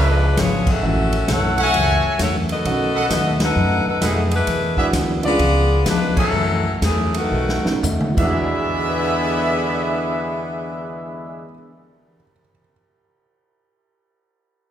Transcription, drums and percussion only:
0.37 kick, snare, hi-hat pedal, ride
0.67 kick, crash
1.13 ride
1.28 kick, snare, hi-hat pedal, ride
1.58 ride
1.74 kick, ride
2.19 kick, snare, hi-hat pedal, ride
2.49 ride
2.65 kick, ride
3.10 kick, snare, hi-hat pedal, ride
3.40 snare, ride
4.01 kick, snare, hi-hat pedal, ride
4.31 ride
4.47 kick, ride
4.77 kick
4.93 kick, snare, hi-hat pedal, ride
5.23 ride
5.39 kick, ride
5.86 kick, snare, hi-hat pedal, ride
6.17 kick, crash
6.82 kick, snare, hi-hat pedal, ride
7.14 ride
7.49 snare
7.66 snare
7.83 floor tom, hi-hat pedal
8.01 mid tom
8.17 kick, crash

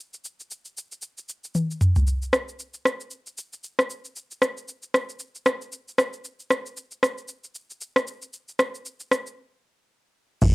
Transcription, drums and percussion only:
0.14 shaker
0.25 shaker
0.40 shaker
0.51 shaker
0.65 shaker
0.77 shaker
0.92 shaker
1.02 shaker
1.18 shaker
1.29 shaker
1.44 shaker
1.55 high tom, shaker
1.71 shaker
1.81 mid tom, shaker
1.96 floor tom, shaker
2.07 shaker
2.22 shaker
2.33 cross-stick, shaker
2.49 shaker
2.59 shaker
2.74 shaker
2.85 cross-stick, shaker
3.01 shaker
3.11 shaker
3.27 shaker
3.38 shaker
3.53 shaker
3.64 shaker
3.79 cross-stick, shaker
3.90 shaker
4.05 shaker
4.16 shaker
4.31 shaker
4.42 cross-stick, shaker
4.57 shaker
4.68 shaker
4.83 shaker
4.94 cross-stick, shaker
5.09 shaker
5.19 shaker
5.35 shaker
5.46 cross-stick, shaker
5.62 shaker
5.72 shaker
5.88 shaker
5.98 cross-stick, shaker
6.13 shaker
6.25 shaker
6.40 shaker
6.50 cross-stick, shaker
6.66 shaker
6.77 shaker
6.91 shaker
7.03 cross-stick, shaker
7.18 shaker
7.28 shaker
7.44 shaker
7.55 shaker
7.70 shaker
7.81 shaker
7.96 cross-stick, shaker
8.07 shaker
8.22 shaker
8.33 shaker
8.48 shaker
8.59 cross-stick, shaker
8.75 shaker
8.86 shaker
9.00 shaker
9.12 cross-stick, shaker
9.27 shaker
10.42 kick, crash, shaker

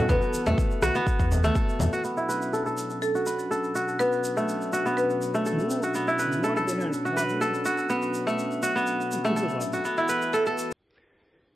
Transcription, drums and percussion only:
0.09 kick, muted conga, high conga, low conga, shaker
0.22 shaker
0.34 muted conga, shaker
0.46 low conga, shaker
0.58 kick, muted conga, shaker
0.71 shaker
0.82 cross-stick, high conga, shaker
0.95 muted conga, high conga, shaker
1.07 kick, shaker
1.19 kick, muted conga, shaker
1.32 low conga, shaker
1.44 muted conga, high conga, shaker
1.55 kick, shaker
1.69 shaker
1.79 muted conga, high conga, low conga, shaker
1.93 shaker
2.04 shaker
2.17 shaker
2.30 shaker
2.42 shaker
2.54 shaker
2.66 shaker
2.77 shaker
2.90 shaker
3.02 shaker
3.15 shaker
3.26 shaker
3.39 shaker
3.52 shaker
3.64 shaker
3.75 shaker
3.88 shaker
4.00 shaker
4.12 shaker
4.24 shaker
4.37 shaker
4.48 shaker
4.61 shaker
4.73 shaker
4.86 shaker
4.98 shaker
5.10 shaker
5.22 shaker
5.35 shaker
5.46 shaker
5.59 shaker
5.70 shaker
5.83 shaker
5.94 shaker
6.08 shaker
6.19 shaker
6.32 shaker
6.44 shaker
6.57 shaker
6.68 shaker
6.81 shaker
6.93 shaker
7.06 shaker
7.17 shaker
7.29 shaker
7.41 shaker
7.54 shaker
7.65 shaker
7.78 shaker
7.89 shaker
8.02 shaker
8.14 shaker
8.28 shaker
8.39 shaker
8.51 shaker
8.63 shaker
8.77 shaker
8.87 shaker
9.01 shaker
9.12 shaker
9.25 shaker
9.37 shaker
9.49 shaker
9.61 shaker
9.73 shaker
9.85 shaker
9.97 shaker
10.09 shaker
10.22 shaker
10.33 shaker
10.46 shaker
10.58 shaker

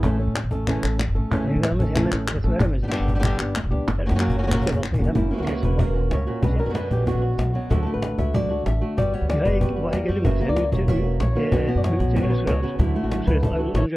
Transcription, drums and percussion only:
0.03 cajon bass
0.20 cajon slap
0.35 cajon slap, clap
0.51 cajon bass
0.67 cajon bass, clap
0.83 clap
1.00 cajon slap, clap
1.16 cajon slap
1.32 cajon bass
1.64 cajon slap, clap
1.80 cajon bass
1.96 cajon bass, clap
2.12 clap
2.28 cajon slap, clap
2.44 cajon slap
2.60 cajon bass
2.75 cajon slap
2.92 cajon slap, clap
3.08 cajon bass
3.24 cajon bass, clap
3.39 cajon slap, clap
3.55 cajon slap, clap
3.72 cajon slap
3.88 cajon slap
4.09 cajon slap
4.19 cajon slap, clap
4.30 cajon bass
4.51 cajon bass, clap
4.62 cajon bass
4.67 clap
4.72 cajon bass
4.84 clap
4.94 cajon bass
5.04 cajon bass
5.15 cajon bass
5.31 cajon slap
5.47 cajon slap
5.63 cajon bass
5.79 cajon bass
5.95 cajon slap
6.11 cajon slap
6.43 cajon bass
6.59 cajon slap
6.75 cajon slap
6.91 cajon bass
7.07 cajon bass
7.39 cajon slap
7.55 cajon slap
7.71 cajon bass
8.02 cajon slap
8.19 cajon bass
8.34 cajon bass
8.66 cajon slap
8.82 cajon slap
8.98 cajon bass
9.30 cajon slap
9.45 cajon bass
9.61 cajon bass
9.93 cajon slap
10.09 cajon slap
10.25 cajon bass
10.56 cajon slap
10.72 cajon bass
10.88 cajon bass
11.20 cajon slap
11.36 cajon slap
11.52 cajon bass
11.84 cajon slap
12.00 cajon bass
12.17 cajon bass
12.32 cajon slap
12.47 cajon slap
12.80 cajon bass
13.12 cajon slap
13.28 cajon bass
13.43 cajon bass
13.75 cajon slap

